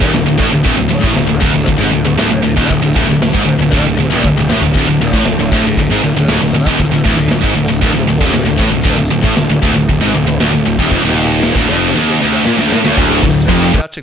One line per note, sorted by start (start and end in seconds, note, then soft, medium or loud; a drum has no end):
0.01 0.13 D#1 medium
0.01 0.14 D#2 medium
0.01 kick medium
0.14 0.26 D1 medium
0.14 0.26 D2 medium
0.14 snare loud
0.14 open hi-hat soft
0.26 0.39 D1 medium
0.26 0.38 D2 medium
0.39 0.52 A1 medium
0.39 0.51 A2 loud
0.39 kick medium
0.52 0.65 D1 medium
0.52 0.63 D2 medium
0.64 0.77 D1 medium
0.64 0.76 D2 loud
0.64 kick medium
0.64 open hi-hat soft
0.77 0.90 D1 medium
0.77 0.87 D2 medium
0.89 1.03 D1 medium
0.89 1.00 D2 medium
1.01 1.16 A1 medium
1.01 1.14 A2 loud
1.01 kick loud
1.14 1.29 D1 medium
1.14 1.26 D2 medium
1.14 snare loud
1.14 open hi-hat medium
1.27 1.42 D1 medium
1.27 1.39 D2 medium
1.40 1.54 D1 loud
1.40 1.51 D2 loud
1.40 kick loud
1.52 1.67 D1 medium
1.52 1.64 D2 medium
1.66 1.80 D1 medium
1.66 1.77 D2 medium
1.66 kick medium
1.66 open hi-hat medium
1.78 1.93 G#1 medium
1.78 1.91 G#2 medium
1.92 2.05 D1 medium
1.92 2.04 D2 medium
2.05 2.18 D1 medium
2.05 2.17 D2 medium
2.18 2.31 D1 medium
2.18 2.30 D2 loud
2.18 snare loud
2.18 open hi-hat medium
2.31 2.43 D1 medium
2.31 2.43 D2 medium
2.44 2.56 D1 medium
2.44 2.56 D2 medium
2.57 2.70 D#1 medium
2.57 2.69 D#2 medium
2.57 kick loud
2.70 2.82 D1 medium
2.70 2.82 D2 medium
2.70 kick medium
2.70 open hi-hat medium
2.82 2.95 D1 medium
2.82 2.95 D2 medium
2.96 3.07 D1 loud
2.96 3.08 D2 medium
2.96 kick loud
3.08 3.19 D1 medium
3.08 3.21 D2 medium
3.19 3.32 D1 medium
3.19 3.33 D2 medium
3.19 snare loud
3.19 open hi-hat medium
3.33 3.45 G#1 medium
3.33 3.45 G#2 loud
3.33 kick loud
3.45 3.58 D1 medium
3.45 3.58 D2 medium
3.59 3.71 D1 medium
3.59 3.70 D2 medium
3.71 3.84 D1 medium
3.71 3.82 D2 medium
3.71 kick loud
3.71 open hi-hat medium
3.83 3.96 D1 medium
3.83 3.96 D2 medium
3.88 3.99 D2 medium
3.97 4.09 D1 medium
3.97 4.10 D2 medium
4.10 4.22 D#1 medium
4.10 4.22 D#2 medium
4.23 4.35 D1 medium
4.23 4.36 D2 medium
4.23 kick medium
4.36 4.48 D1 medium
4.36 4.49 D2 medium
4.36 mid tom medium
4.49 4.61 A1 medium
4.49 4.61 A2 loud
4.49 snare medium
4.62 4.74 D1 medium
4.62 4.72 D2 medium
4.62 floor tom medium
4.74 4.86 D1 medium
4.74 4.86 D2 medium
4.74 kick medium
4.74 open hi-hat medium
4.87 4.99 D1 medium
4.87 5.00 D2 medium
5.00 5.13 D1 medium
5.00 5.13 D2 medium
5.13 5.25 A1 medium
5.13 5.25 A2 loud
5.13 kick loud
5.25 5.38 D1 medium
5.25 5.38 D2 medium
5.25 snare medium
5.25 open hi-hat soft
5.39 5.51 D1 medium
5.39 5.51 D2 medium
5.52 5.64 D1 medium
5.52 5.64 D2 medium
5.52 kick medium
5.65 5.76 D1 medium
5.65 5.78 D2 medium
5.77 5.89 D1 medium
5.77 5.91 D2 medium
5.77 kick medium
5.77 open hi-hat medium
5.90 6.02 G#1 medium
5.90 6.03 G#2 medium
6.03 6.14 D1 medium
6.03 6.16 D2 medium
6.15 6.27 D1 medium
6.15 6.28 D2 medium
6.28 6.40 D1 medium
6.28 6.41 D2 loud
6.28 snare loud
6.28 open hi-hat soft
6.41 6.53 D1 medium
6.41 6.53 D2 medium
6.53 6.66 D1 medium
6.53 6.66 D2 medium
6.66 6.79 D#1 medium
6.66 6.79 D#2 medium
6.66 kick loud
6.80 6.91 D1 medium
6.80 6.92 D2 medium
6.80 kick medium
6.80 open hi-hat medium
6.92 7.04 D1 medium
6.92 7.04 D2 medium
7.05 7.17 D1 medium
7.05 7.18 D2 medium
7.05 kick medium
7.18 7.30 D1 medium
7.18 7.31 D2 medium
7.28 7.43 D1 medium
7.28 7.40 D2 medium
7.28 snare loud
7.28 open hi-hat medium
7.32 7.43 D2 medium
7.43 7.56 G#1 medium
7.43 7.56 G#2 loud
7.43 kick loud
7.56 7.69 D1 medium
7.56 7.67 D2 medium
7.69 7.82 D1 medium
7.69 7.81 D2 medium
7.82 7.95 D1 medium
7.82 7.94 D2 loud
7.82 kick loud
7.82 open hi-hat medium
7.95 8.07 D1 medium
7.95 8.07 D2 medium
8.08 8.20 D1 medium
8.08 8.20 D2 medium
8.20 8.33 D#1 medium
8.20 8.33 D#2 medium
8.20 kick loud
8.33 8.46 D1 medium
8.33 8.44 D2 medium
8.33 snare loud
8.33 open hi-hat medium
8.46 8.59 D1 medium
8.46 8.57 D2 medium
8.57 8.72 A1 medium
8.57 8.71 A2 loud
8.57 kick medium
8.71 8.85 D1 medium
8.71 8.82 D2 medium
8.83 8.97 D1 medium
8.83 8.96 D2 loud
8.83 kick loud
8.83 open hi-hat medium
8.97 9.11 D1 medium
8.97 9.09 D2 medium
9.11 9.23 D1 medium
9.11 9.22 D2 medium
9.22 9.36 A1 medium
9.22 9.35 A2 loud
9.22 kick loud
9.36 9.49 D1 medium
9.36 9.48 D2 medium
9.36 snare loud
9.36 open hi-hat medium
9.50 9.62 D1 medium
9.50 9.61 D2 medium
9.62 9.75 D1 loud
9.62 9.74 D2 medium
9.62 kick loud
9.75 9.88 D1 medium
9.75 9.88 D2 medium
9.89 10.01 D1 medium
9.89 10.02 D2 medium
9.89 kick medium
9.89 open hi-hat soft
10.02 10.14 G#1 medium
10.02 10.14 G#2 medium
10.15 10.27 D1 medium
10.15 10.26 D2 medium
10.27 10.39 D1 medium
10.27 10.39 D2 medium
10.40 10.52 D1 medium
10.40 10.52 D2 loud
10.40 snare loud
10.40 open hi-hat soft
10.53 10.65 D1 medium
10.53 10.64 D2 medium
10.65 10.78 D1 medium
10.65 10.79 D2 medium
10.79 10.91 D#1 medium
10.79 10.91 D#2 loud
10.79 kick medium
10.91 11.02 F1 medium
10.91 11.03 F2 loud
10.91 kick medium
10.91 open hi-hat soft
11.03 11.52 D#1 medium
11.03 11.55 D#2 medium
11.43 snare loud
11.43 open hi-hat medium
11.55 11.68 D1 medium
11.55 11.69 D2 loud
11.55 kick medium
11.69 11.93 F1 medium
11.69 11.94 F2 medium
11.95 12.20 D#2 medium
12.21 12.45 D2 medium
12.45 12.57 A#2 loud
12.45 snare medium
12.57 12.70 D2 medium
12.57 snare medium
12.72 12.84 A2 loud
12.72 snare medium
12.85 12.95 D2 medium
12.85 snare medium
12.97 13.22 D1 loud
12.97 13.22 D2 loud
12.97 kick loud
12.97 crash loud
12.97 crash medium
13.23 13.47 D1 medium
13.23 13.44 D2 medium
13.23 kick loud
13.49 13.73 F1 medium
13.49 13.73 F2 loud
13.49 kick loud
13.49 crash medium
13.74 13.82 D1 medium
13.74 13.82 D2 medium
13.74 kick medium